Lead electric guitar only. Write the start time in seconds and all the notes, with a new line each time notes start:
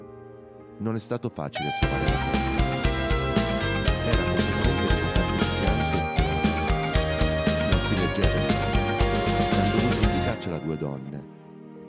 1.57 G5
2.08 G5
2.59 F5
2.85 E5
3.10 E5
3.61 C5
3.86 D#5
4.12 C5
4.38 C5
4.62 C5
4.88 C5
5.40 A#4
5.64 G5
6.17 G5
6.69 F5
6.94 D#5
7.20 D#5
7.72 A#4
7.97 C#5
8.23 D#5
8.49 F5
8.74 G5
9.00 F5
9.51 F5
10.03 F5